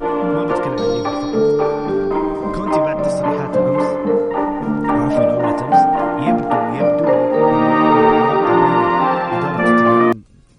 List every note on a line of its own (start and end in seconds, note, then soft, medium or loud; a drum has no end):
0.00 0.48 A#2 soft
0.00 0.80 A#2 soft
0.00 0.49 D4 soft
0.00 1.04 D4 soft
0.00 0.20 F4 soft
0.21 0.66 F2 soft
0.21 0.80 F4 soft
0.49 0.58 D4 soft
0.49 0.58 F4 soft
0.49 1.31 A#4 soft
0.49 0.58 A#4 soft
0.49 0.76 C5 soft
0.77 1.21 G1 medium
0.77 1.86 G2 soft
0.77 1.21 G2 medium
0.77 1.29 A#4 medium
0.77 triangle soft
1.04 1.89 D4 soft
1.04 1.26 D4 soft
1.04 1.25 G4 soft
1.04 1.26 D6 soft
1.32 1.76 D2 soft
1.32 1.76 D2 medium
1.32 1.84 A4 medium
1.32 1.89 A#4 soft
1.60 1.80 D4 soft
1.60 2.68 G4 soft
1.60 1.80 G4 soft
1.60 1.81 D6 soft
1.87 2.31 G1 medium
1.87 3.00 G2 soft
1.87 2.31 G2 medium
1.87 2.39 G4 medium
2.14 3.00 D#4 soft
2.14 2.35 D#4 soft
2.14 2.35 G4 soft
2.14 2.35 C6 soft
2.42 2.86 G1 medium
2.42 2.86 G2 medium
2.42 3.51 C5 soft
2.69 2.91 D#4 soft
2.69 3.00 G4 soft
2.69 2.90 G4 soft
2.69 2.96 D#5 medium
2.69 2.90 C6 soft
2.97 3.41 F#1 medium
2.97 4.09 F#2 soft
2.97 3.41 F#2 medium
2.97 3.49 D5 medium
3.25 4.34 D4 soft
3.25 3.46 D4 medium
3.25 3.45 A4 soft
3.25 3.45 C6 soft
3.52 3.96 F#1 medium
3.52 3.96 F#2 medium
3.52 4.09 C5 soft
3.52 4.04 C5 medium
3.79 4.00 D4 soft
3.79 4.09 A4 soft
3.79 4.00 A4 medium
3.79 4.00 C6 soft
4.07 4.51 G1 medium
4.07 5.19 G2 soft
4.07 4.51 G2 medium
4.07 4.58 A#4 medium
4.34 5.43 D4 soft
4.34 4.55 D4 medium
4.34 4.55 G4 medium
4.34 4.55 A#5 medium
4.62 5.05 D2 medium
4.62 5.70 A#4 soft
4.88 5.10 D4 medium
4.88 5.19 G4 soft
4.88 5.10 G4 medium
4.88 5.09 A#5 medium
5.10 5.17 D#5 medium
5.16 5.59 A#1 medium
5.16 5.59 A#2 medium
5.16 6.24 A#2 medium
5.16 5.67 D5 medium
5.44 6.52 D4 soft
5.44 5.64 D4 medium
5.44 5.64 F4 medium
5.44 5.64 A#5 medium
5.71 6.14 F1 medium
5.71 6.14 F2 medium
5.71 6.78 A#4 soft
5.71 6.22 G5 medium
5.98 6.18 D4 medium
5.98 7.36 F4 soft
5.98 6.19 F4 medium
5.98 6.18 A#5 medium
6.25 6.68 A#1 medium
6.25 6.68 A#2 medium
6.25 7.36 A#2 medium
6.25 6.76 F5 medium
6.52 6.72 D4 medium
6.52 7.36 D4 soft
6.52 6.73 G#4 medium
6.52 6.73 A#5 medium
6.79 7.22 F1 medium
6.79 7.22 F2 medium
6.79 7.88 A#4 soft
6.79 7.05 D5 medium
7.06 7.26 D4 medium
7.06 7.36 G#4 medium
7.06 7.27 G#4 medium
7.06 7.32 C5 medium
7.06 7.27 A#5 medium
7.33 8.41 D#2 medium
7.33 8.47 D#3 medium
7.33 8.41 D#4 medium
7.33 8.41 G4 medium
7.33 7.85 A#4 medium
7.33 8.41 A#5 medium
7.62 8.47 D#4 soft
7.89 8.28 A4 medium
7.89 8.73 A#4 soft
8.16 8.47 G4 soft
8.32 8.45 G4 medium
8.45 9.38 F1 medium
8.45 9.38 F2 medium
8.45 9.00 F3 soft
8.45 9.01 D4 soft
8.45 9.02 F4 soft
8.45 8.98 F4 medium
8.45 9.01 A#5 soft
8.73 9.29 F4 soft
8.73 9.04 A#4 soft
9.01 10.12 F3 soft
9.01 9.37 C4 soft
9.01 9.09 G4 medium
9.01 9.38 A5 soft
9.30 10.12 F4 soft
9.30 9.39 F4 soft
9.30 9.60 A4 soft
9.58 10.04 A#1 medium
9.58 10.04 A#2 medium
9.58 10.12 A#2 soft
9.58 10.12 A#3 soft
9.58 10.12 F4 soft
9.58 10.02 D5 medium
9.85 9.94 A#3 soft
9.85 10.12 D4 soft
9.85 9.94 F4 soft
9.85 9.93 D5 soft
10.00 10.12 D#5 medium